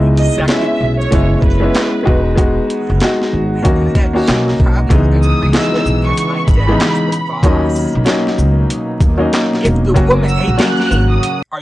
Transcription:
Already playing: C#2 G#3 B3 D#4 E4
0.17 D#5, closed hi-hat
0.37 C#2
0.48 G#3 B3 C#4 E4 E5, snare, clap, closed hi-hat
0.81 B1
0.99 C#5
1.11 F#1 G#3 B3 C#4 E4, kick, closed hi-hat
1.42 F#1 B4, kick
1.60 G#3 B3 C#4 E4
1.75 snare, clap, closed hi-hat
2.03 G#3 B3 D#4 F#4
2.07 E1, kick
2.35 G#3 B3 D#4 F#4, kick, closed hi-hat
2.70 closed hi-hat
2.90 F#1
3.00 G#3 B3 D#4 F#4, snare, clap, closed hi-hat
3.22 snare
3.33 G#1
3.63 D#2 A#3 C#4 D#4 F#4, kick, closed hi-hat
3.95 D#2, kick, closed hi-hat
4.13 A#3 C#4 D#4 F#4
4.27 B1 A#3 C#4 D#4 F#4, snare, clap, closed hi-hat
4.48 snare
4.60 B1, kick
4.89 C#2 C#3 E3 G#3 B3 D#4, kick, closed hi-hat
5.22 D#6, shaker
5.42 C#2
5.52 E3 G#3 B3 D#4 E6, snare, clap, closed hi-hat
5.74 snare
5.86 B1, shaker
6.05 C#6
6.17 closed hi-hat
6.47 G#1 B5, kick, closed hi-hat, shaker
6.68 E3 G#3 B3 D#4
6.80 snare, clap, closed hi-hat
7.12 closed hi-hat, shaker
7.43 D#2 B2 F#3 A#3 C#4 D#4, kick, closed hi-hat
7.75 shaker
7.95 B1
8.05 F#3 A#3 C#4 D#4, snare, clap, closed hi-hat
8.27 snare
8.38 C#2, shaker
8.70 closed hi-hat
9.00 D#2, kick, closed hi-hat, shaker
9.17 F#3 A#3 C#4 D#4
9.33 snare, clap, closed hi-hat
9.53 snare
9.65 E1, closed hi-hat, shaker
9.94 F#1 C#3 F#3 A#3 C#4 F#4, kick, closed hi-hat
10.28 E6, shaker
10.48 A#1
10.58 F#3 A#3 C#4 F#4 F#6, snare, clap, closed hi-hat
10.80 snare
10.91 G#1, shaker
11.11 D#6
11.23 closed hi-hat

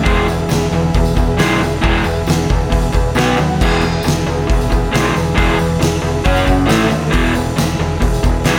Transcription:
0.03 E1 E2 E3 G#3 G#4 B4 E5, kick, open hi-hat
0.08 tambourine
0.18 tambourine
0.27 E2 E3, tambourine
0.38 tambourine
0.49 E1 E2 E3, snare, open hi-hat, tambourine
0.62 tambourine
0.71 E1 E2 E3, tambourine
0.94 E1 E2 E3, kick, open hi-hat, tambourine
1.05 tambourine
1.16 E1 E2 E3, kick, tambourine
1.29 tambourine
1.37 B1 E2 E3 G#3, snare, open hi-hat, tambourine
1.60 E1 E2 E3, tambourine
1.72 tambourine
1.82 E1 E2 E3 G#3, kick, open hi-hat, tambourine
1.94 tambourine
2.04 E1 E2 E3, tambourine
2.17 tambourine
2.27 E1 E2 E3, snare, open hi-hat, tambourine
2.50 E1 E2 E3, kick
2.61 tambourine
2.70 E1 E2 E3, kick, open hi-hat, tambourine
2.82 tambourine
2.92 E1 E2 E3, kick, tambourine
3.15 B1 B2 F#3 B3 F#4 B4 F#5, snare, open hi-hat, tambourine
3.27 tambourine
3.37 D#2 B2 F#3, tambourine
3.49 tambourine
3.60 E1 E2 E3 G#3 B4, kick, crash, tambourine
3.64 G#4 E5
3.72 tambourine
3.81 E2 E3, tambourine
4.03 E1 E2 E3, tambourine
4.07 snare, open hi-hat
4.26 E1 E2 E3, tambourine
4.47 E1 E2 E3, kick, open hi-hat, tambourine
4.61 tambourine
4.70 E1 E2 E3, kick, tambourine
4.84 tambourine
4.92 B1 E2 E3 G#3, snare, open hi-hat, tambourine
5.14 E1 E2 E3, tambourine
5.27 tambourine
5.35 E1 E2 E3 G#3, kick, open hi-hat, tambourine
5.50 tambourine
5.58 E1 E2 E3, tambourine
5.72 tambourine
5.80 E1 E2 E3, snare, open hi-hat, tambourine
6.02 E1 E2 E3
6.06 tambourine
6.24 F#1 F#3 C#4 F#4 C#5 F#5, kick, open hi-hat, tambourine
6.36 tambourine
6.46 F#1 F#3 C#4, kick, tambourine
6.58 tambourine
6.66 A1 A2 E3 A3 E4 A4 E5, open hi-hat, tambourine
6.71 snare
6.87 A2 E3, tambourine
6.91 D#2
7.04 tambourine
7.10 E1 E2 B2 E3 G#4 B4 E5, kick, open hi-hat, tambourine
7.26 tambourine
7.33 E2 B2, tambourine
7.56 E1 E2 B2, snare, open hi-hat, tambourine
7.79 E1 E2 B2, tambourine
8.00 E1 E2 B2, kick, open hi-hat, tambourine
8.14 tambourine
8.23 E1 E2 B2, kick, tambourine
8.36 tambourine
8.44 B1 E2 B2 E3, snare, open hi-hat, tambourine

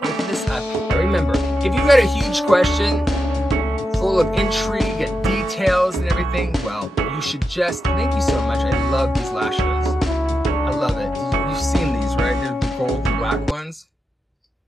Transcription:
0.03 E3 A3 C#4 G4, snare
0.19 snare
0.30 muted clean electric guitar stroke, snare
0.47 kick, crash
0.74 D2 A2, closed hi-hat, high bongo
0.89 D2 D3 F#3 A3 C#4 F#4, kick, closed hi-hat
1.17 D2 A2, closed hi-hat
1.34 C#2, kick, snare, closed hi-hat, high bongo
1.61 D2 A2, closed hi-hat
1.77 C#2 D3 F#3 A3 C#4 F#4, kick, open hi-hat, low bongo
2.04 closed hi-hat
2.21 D4, kick, snare, closed hi-hat
2.48 D2 A2, closed hi-hat, high bongo
2.63 D2 D3 F#3 A3 C#4 F#4, kick, closed hi-hat
2.91 F#3 C#4, muted clean electric guitar stroke, closed hi-hat, high bongo
3.07 C#2 C#4, kick, snare, closed hi-hat
3.35 D2 A2, closed hi-hat
3.50 C#2 D3 F#3 A3 C#4 F#4, kick, closed hi-hat, high bongo, low bongo
3.78 D2 A2, closed hi-hat
3.94 F#1, kick, closed hi-hat
4.20 F#2 C#3, closed hi-hat, high bongo
4.37 E3 F#3 A3 C#4 F#4, kick, open hi-hat
4.64 F#2 C#3, closed hi-hat
4.80 F#1, kick, snare, closed hi-hat, high bongo
5.07 F#2 C#3, closed hi-hat
5.24 E3 F#3 A3 C#4 F#4, kick, open hi-hat, low bongo
5.50 closed hi-hat
5.66 kick, snare, closed hi-hat
5.93 C#2 F#2 C#3, closed hi-hat, high bongo
6.10 B1 E3 F#3 A3 C#4 F#4, kick, closed hi-hat
6.37 F#3 A3, muted clean electric guitar stroke, closed hi-hat, high bongo
6.54 kick, snare, closed hi-hat
6.81 F#2 C#3, closed hi-hat
6.97 E3 F#3 A3 C#4 F#4, kick, closed hi-hat, high bongo, low bongo
7.25 F#2 C#3, closed hi-hat
7.42 kick, closed hi-hat
7.68 D2 A2, closed hi-hat, high bongo
7.84 D2 D3 F#3 A3 C#4 F#4, kick, closed hi-hat
8.11 D2 A2, closed hi-hat
8.28 C#2, kick, snare, closed hi-hat, high bongo
8.55 D2 A2, closed hi-hat
8.71 C#2 D3 F#3 A3 C#4 F#4, kick, open hi-hat, low bongo
8.99 closed hi-hat
9.15 kick, snare, closed hi-hat
9.19 F#4
9.41 D2 A2, closed hi-hat, high bongo
9.59 D2 D3 F#3 A3 C#4 F#4, kick, closed hi-hat
9.85 F#3 C#4, muted clean electric guitar stroke, closed hi-hat, high bongo
10.02 C#2, kick, snare, closed hi-hat
10.06 E4
10.29 D2 A2, closed hi-hat
10.45 C#2 D3 F#3 A3 C#4 F#4, kick, closed hi-hat, high bongo, low bongo
10.49 D4
10.72 D2 A2, closed hi-hat
10.89 F#1 C#4, kick, closed hi-hat
11.15 F#2 C#3, closed hi-hat
11.32 F#1 E3 F#3 A3 C#4 F#4, kick, closed hi-hat
11.58 C#2 F#2 C#3, closed hi-hat
11.75 B1, kick, snare, closed hi-hat, high bongo
12.01 F#2 C#3, closed hi-hat
12.18 E3 F#3 A3 C#4 F#4, kick, open hi-hat, low bongo
12.45 closed hi-hat
12.62 kick, snare, closed hi-hat
12.88 A1 F#2 C#3, closed hi-hat, high bongo
13.04 G#1 E3 F#3 A3 C#4 F#4, kick, closed hi-hat
13.31 F#3 A3, muted clean electric guitar stroke, closed hi-hat, high bongo

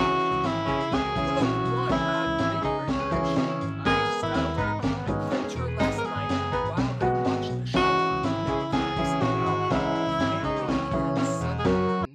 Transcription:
Already playing: C#2 E3 C#4 F#4 G#4
0.19 closed hi-hat
0.31 C#2, closed hi-hat
0.43 G#1 E4, snare, closed hi-hat
0.66 C#3 E3 G#3 C#4 E4 G#4, kick, closed hi-hat
0.79 E4 G#4, closed hi-hat
0.91 C#2 G#4 B4, kick, snare, closed hi-hat
1.04 F#4 A#4
1.16 C#2 E3 C#4 E4 G#4, kick, closed hi-hat
1.28 C#4 E4
1.40 A#1 F#4, snare, closed hi-hat
1.64 B1, closed hi-hat
1.89 C#2 E3 C#4 E4 G#4, kick, snare, closed hi-hat
2.14 closed hi-hat
2.26 C#2
2.38 G#1, snare, closed hi-hat
2.61 C#3 E3 G#3 C#4 D#4 G#4, kick, closed hi-hat
2.87 C#2 C#4, kick, snare, closed hi-hat
3.00 G#4 B4
3.11 C#2 E3 C#4 F#4 G#4 A#4, kick, closed hi-hat
3.23 E4 G#4, snare
3.36 C#3 C#4 D#4 F#4, snare, closed hi-hat
3.49 C#4 E4
3.61 G#1, closed hi-hat
3.85 G#1 G#3 A#3 G#4 A#4, kick, snare, closed hi-hat
3.92 B3
4.09 closed hi-hat
4.22 G#1 E4
4.34 D#2, snare, closed hi-hat
4.58 G#2 G#3 B3 D#4 B4, kick, closed hi-hat
4.79 G#1 A#3 B3, kick, closed hi-hat
4.84 snare
4.97 B3
5.06 G#1 G#3 B3 C#4 D#4, kick, closed hi-hat
5.20 snare
5.31 D#4 F#4, snare, closed hi-hat
5.43 G#4, muted picked electric bass stroke
5.55 E1 F#4 A#4, closed hi-hat
5.68 G#4 B4
5.80 G#1 G#3 B3 D#4 A#5, kick, snare, closed hi-hat
5.98 A#4
6.04 G#4, closed hi-hat
6.15 G#1
6.28 F#1, snare, closed hi-hat
6.52 G#3 B3 D#4 B4, kick, closed hi-hat
6.64 G#1, closed hi-hat
6.77 B1, kick, snare, closed hi-hat
7.00 B1 G#3 B3 F#4, kick, closed hi-hat
7.14 snare
7.25 G#1, snare, closed hi-hat
7.50 B1, closed hi-hat
7.73 G#2 E3 C#4 F#4 G#4, kick, snare, closed hi-hat
7.98 closed hi-hat
8.11 C#2
8.23 G#1 E4, snare, closed hi-hat
8.47 C#3 E3 G#3 C#4 G#4, kick, closed hi-hat
8.60 closed hi-hat
8.72 C#2 E2 G#4, kick, snare, closed hi-hat
8.96 C#2 E3 C#4 E4 G#4, kick, closed hi-hat
9.10 snare
9.21 A#1 D#4 F#4, snare, closed hi-hat
9.35 E4 G#4
9.45 G#1 G#2, closed hi-hat
9.70 C#2 G#2 E3 C#4 E4 G#4, kick, snare, closed hi-hat
9.95 closed hi-hat
10.07 C#2, closed hi-hat
10.18 G#1, snare, closed hi-hat
10.43 C#3 E3 G#3 C#4 D#4 G#4, kick, closed hi-hat
10.56 closed hi-hat
10.67 C#2 E2 C#4, kick, snare, closed hi-hat
10.91 C#2 E3 C#4 G#4, kick, closed hi-hat
11.15 A#1 C#4, snare, closed hi-hat
11.40 E1 G#2, closed hi-hat
11.59 G#4
11.64 F#1 F#2 F#3 C#4 F#4 A#4, kick, snare, closed hi-hat
11.89 closed hi-hat
12.01 F#1

